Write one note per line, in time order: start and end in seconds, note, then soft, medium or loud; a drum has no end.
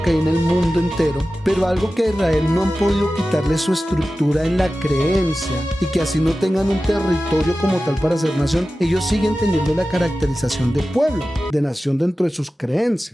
0.00 1.72 A#4 loud
0.00 1.72 A#5 loud
0.07 0.31 F#1 loud
0.07 0.28 A#3 medium
0.07 0.21 E4 medium
0.07 0.21 G#4 medium
0.07 0.20 C#5 medium
0.07 kick loud
0.07 closed hi-hat medium
0.21 muted clean electric guitar stroke soft
0.21 closed hi-hat soft
0.35 0.59 F#1 loud
0.35 muted clean electric guitar stroke soft
0.35 open hi-hat medium
0.49 0.62 A#3 medium
0.49 0.62 E4 medium
0.49 0.63 G#4 medium
0.49 0.63 C#5 medium
0.49 closed hi-hat soft
0.62 0.87 A#1 medium
0.62 kick loud
0.62 snare medium
0.62 closed hi-hat medium
0.77 muted clean electric guitar stroke soft
0.77 closed hi-hat soft
0.91 1.15 A#1 medium
0.91 1.13 A#3 medium
0.91 1.05 E4 medium
0.91 1.05 G#4 medium
0.91 1.04 C#5 medium
0.91 open hi-hat medium
1.05 muted clean electric guitar stroke soft
1.05 closed hi-hat soft
1.20 1.44 G#1 medium
1.20 muted clean electric guitar stroke soft
1.20 kick loud
1.20 closed hi-hat medium
1.34 muted clean electric guitar stroke soft
1.34 closed hi-hat soft
1.48 1.72 F#1 medium
1.48 1.70 A#3 medium
1.48 1.63 E4 loud
1.48 1.62 G#4 medium
1.48 1.62 C#5 loud
1.48 open hi-hat medium
1.62 muted clean electric guitar stroke medium
1.62 closed hi-hat medium
1.76 1.88 F#2 loud
1.76 1.98 A#3 medium
1.76 1.90 E4 medium
1.76 1.90 G#4 medium
1.76 1.90 C#5 medium
1.76 kick medium
1.76 snare medium
1.76 closed hi-hat medium
1.91 muted clean electric guitar stroke medium
1.91 closed hi-hat medium
2.04 2.17 C#2 loud
2.04 4.26 B4 loud
2.04 4.26 B5 loud
2.04 muted clean electric guitar stroke soft
2.04 open hi-hat medium
2.19 2.31 C2 medium
2.19 2.32 B3 medium
2.19 2.32 E4 medium
2.19 2.32 G#4 medium
2.19 2.34 E5 medium
2.19 closed hi-hat soft
2.33 2.57 C#2 medium
2.33 2.54 B3 medium
2.33 2.47 E4 medium
2.33 2.92 E4 medium
2.33 2.47 G#4 medium
2.33 2.46 D#5 medium
2.33 kick loud
2.33 closed hi-hat medium
2.47 muted clean electric guitar stroke soft
2.47 closed hi-hat soft
2.61 2.85 C#2 loud
2.61 muted clean electric guitar stroke soft
2.61 open hi-hat medium
2.75 2.88 B3 medium
2.75 2.89 E4 medium
2.75 2.89 G#4 medium
2.75 2.89 D#5 medium
2.75 closed hi-hat soft
2.88 3.13 E2 medium
2.88 3.20 G#4 loud
2.88 kick loud
2.88 snare loud
2.88 closed hi-hat medium
3.03 muted clean electric guitar stroke soft
3.03 closed hi-hat soft
3.17 3.41 G#2 medium
3.17 3.39 B3 medium
3.17 3.31 E4 medium
3.17 3.50 F#4 medium
3.17 3.31 G#4 medium
3.17 3.30 D#5 loud
3.17 open hi-hat medium
3.31 muted clean electric guitar stroke soft
3.31 closed hi-hat soft
3.45 3.69 C#3 medium
3.45 4.32 E4 medium
3.45 muted clean electric guitar stroke soft
3.45 kick loud
3.45 closed hi-hat medium
3.59 muted clean electric guitar stroke soft
3.59 closed hi-hat soft
3.74 open hi-hat medium
3.88 4.00 C#2 medium
3.88 muted clean electric guitar stroke soft
3.88 closed hi-hat soft
4.01 4.23 B3 medium
4.01 4.16 E4 medium
4.01 4.16 G#4 medium
4.01 4.15 D#5 loud
4.01 kick medium
4.01 snare loud
4.01 closed hi-hat medium
4.17 muted clean electric guitar stroke medium
4.17 closed hi-hat soft
4.30 4.55 A#1 medium
4.30 muted clean electric guitar stroke soft
4.30 open hi-hat medium
4.44 4.57 B3 medium
4.44 4.58 E4 medium
4.44 4.58 G#4 medium
4.44 4.59 E5 medium
4.44 closed hi-hat soft
4.58 4.82 B1 loud
4.58 4.80 C#4 medium
4.58 4.72 F#4 medium
4.58 4.72 A#4 medium
4.58 6.33 C#5 loud
4.58 4.71 D#5 medium
4.58 6.33 C#6 loud
4.58 kick loud
4.58 closed hi-hat medium
4.72 muted clean electric guitar stroke soft
4.72 closed hi-hat soft
4.86 5.11 B1 loud
4.86 muted clean electric guitar stroke soft
4.86 open hi-hat medium
5.00 5.13 C#4 medium
5.00 5.14 F#4 medium
5.00 5.14 A#4 medium
5.00 5.14 D#5 medium
5.00 closed hi-hat soft
5.14 5.39 B1 medium
5.14 muted clean electric guitar stroke soft
5.14 kick loud
5.14 snare medium
5.14 closed hi-hat medium
5.28 muted clean electric guitar stroke soft
5.28 closed hi-hat soft
5.42 5.67 C#2 medium
5.42 5.64 C#4 medium
5.42 5.56 F#4 medium
5.42 5.55 A#4 medium
5.42 5.55 D#5 medium
5.42 open hi-hat medium
5.56 muted clean electric guitar stroke soft
5.56 closed hi-hat soft
5.70 5.95 C#2 medium
5.70 muted clean electric guitar stroke soft
5.70 kick loud
5.70 closed hi-hat medium
5.85 muted clean electric guitar stroke soft
5.85 closed hi-hat soft
5.99 6.23 B1 medium
5.99 6.21 C#4 medium
5.99 6.13 F#4 medium
5.99 6.13 A#4 medium
5.99 6.13 D#5 medium
5.99 open hi-hat medium
6.14 muted clean electric guitar stroke soft
6.14 closed hi-hat medium
6.27 6.39 B2 loud
6.27 6.49 C#4 medium
6.27 6.42 F#4 loud
6.27 6.41 A#4 medium
6.27 6.41 D#5 medium
6.27 kick medium
6.27 snare medium
6.27 closed hi-hat medium
6.41 6.49 A#3 soft
6.41 6.49 A#4 medium
6.41 muted clean electric guitar stroke medium
6.41 closed hi-hat soft
6.48 6.56 B3 medium
6.48 6.56 B4 medium
6.56 6.68 B1 medium
6.56 6.63 C#4 medium
6.56 6.63 C#5 medium
6.56 muted clean electric guitar stroke soft
6.56 open hi-hat medium
6.63 6.70 D#4 medium
6.63 6.70 D#5 medium
6.69 6.82 C2 medium
6.69 6.83 C#4 soft
6.69 6.77 E4 medium
6.69 6.84 F#4 medium
6.69 6.84 A#4 medium
6.69 6.77 E5 medium
6.69 6.85 F#5 medium
6.69 closed hi-hat soft
6.77 6.84 F#4 medium
6.77 6.84 F#5 medium
6.83 7.08 C#2 loud
6.83 7.05 B3 medium
6.83 6.98 E4 medium
6.83 7.43 E4 loud
6.83 8.49 G#4 loud
6.83 6.98 G#4 medium
6.83 6.97 D#5 medium
6.83 8.49 G#5 loud
6.83 kick loud
6.83 closed hi-hat medium
6.98 muted clean electric guitar stroke soft
6.98 closed hi-hat soft
7.12 7.36 C#2 medium
7.12 muted clean electric guitar stroke soft
7.12 open hi-hat medium
7.26 7.40 B3 medium
7.26 7.40 E4 medium
7.26 7.40 G#4 medium
7.26 7.41 D#5 medium
7.26 closed hi-hat soft
7.41 7.64 E2 medium
7.41 7.71 G#4 medium
7.41 muted clean electric guitar stroke soft
7.41 kick loud
7.41 snare medium
7.41 closed hi-hat medium
7.55 muted clean electric guitar stroke soft
7.55 closed hi-hat soft
7.69 7.93 B2 medium
7.69 7.90 B3 medium
7.69 7.83 E4 medium
7.69 7.97 F#4 medium
7.69 7.82 G#4 medium
7.69 7.82 D#5 loud
7.69 open hi-hat medium
7.82 muted clean electric guitar stroke soft
7.82 closed hi-hat soft
7.97 8.21 C#3 medium
7.97 8.78 E4 medium
7.97 muted clean electric guitar stroke soft
7.97 kick medium
7.97 closed hi-hat medium
8.11 muted clean electric guitar stroke soft
8.11 closed hi-hat soft
8.25 8.47 B3 medium
8.25 8.40 E4 medium
8.25 8.39 G#4 medium
8.25 8.38 D#5 medium
8.25 open hi-hat medium
8.39 8.51 C#2 medium
8.39 muted clean electric guitar stroke soft
8.39 closed hi-hat soft
8.53 8.75 B3 medium
8.53 8.68 E4 medium
8.53 8.68 G#4 medium
8.53 8.67 D#5 medium
8.53 kick medium
8.53 snare loud
8.53 closed hi-hat medium
8.68 muted clean electric guitar stroke soft
8.68 closed hi-hat soft
8.82 9.06 F#1 loud
8.82 10.75 A#4 loud
8.82 10.76 A#5 loud
8.82 muted clean electric guitar stroke soft
8.82 open hi-hat medium
8.96 9.09 C#4 medium
8.96 9.09 G#4 medium
8.96 9.10 A#4 medium
8.96 9.11 F#5 medium
8.96 closed hi-hat soft
9.10 9.34 F#1 medium
9.10 9.32 C#4 medium
9.10 9.25 G#4 medium
9.10 9.24 A#4 medium
9.10 9.24 E5 medium
9.10 kick loud
9.10 closed hi-hat medium
9.24 muted clean electric guitar stroke soft
9.24 closed hi-hat medium
9.38 9.62 F#1 loud
9.38 muted clean electric guitar stroke soft
9.38 open hi-hat medium
9.52 9.66 C#4 medium
9.52 9.67 G#4 medium
9.52 9.67 A#4 medium
9.52 9.67 E5 medium
9.52 closed hi-hat soft
9.65 9.90 A#1 medium
9.65 kick loud
9.65 snare loud
9.65 closed hi-hat medium
9.81 muted clean electric guitar stroke soft
9.81 closed hi-hat soft
9.94 10.18 A#1 medium
9.94 10.16 C#4 medium
9.94 10.09 G#4 medium
9.94 10.08 A#4 loud
9.94 10.08 E5 medium
9.94 open hi-hat medium
10.08 muted clean electric guitar stroke soft
10.08 closed hi-hat soft
10.22 10.46 G#1 medium
10.22 muted clean electric guitar stroke soft
10.22 kick loud
10.22 closed hi-hat medium
10.36 muted clean electric guitar stroke soft
10.36 closed hi-hat soft
10.50 10.75 F#1 medium
10.50 10.72 C#4 medium
10.50 10.64 G#4 medium
10.50 10.64 A#4 loud
10.50 10.63 E5 medium
10.50 open hi-hat medium
10.64 muted clean electric guitar stroke soft
10.64 closed hi-hat medium
10.78 10.91 F#2 loud
10.78 11.00 C#4 medium
10.78 10.93 G#4 loud
10.78 10.93 A#4 medium
10.78 10.92 E5 loud
10.78 kick medium
10.78 snare loud
10.78 closed hi-hat medium
10.93 muted clean electric guitar stroke soft
10.93 closed hi-hat medium
11.07 11.19 C#2 loud
11.07 11.50 B4 medium
11.07 11.50 B5 loud
11.07 muted clean electric guitar stroke soft
11.07 open hi-hat medium
11.21 11.33 C2 medium
11.21 11.35 B3 soft
11.21 11.35 E4 medium
11.21 11.35 G#4 medium
11.21 11.37 E5 medium
11.21 closed hi-hat medium
11.35 11.50 C#2 medium
11.35 11.50 B3 medium
11.35 11.49 E4 medium
11.35 11.49 G#4 medium
11.35 11.50 G#4 medium
11.35 11.48 D#5 medium
11.35 kick loud
11.35 closed hi-hat medium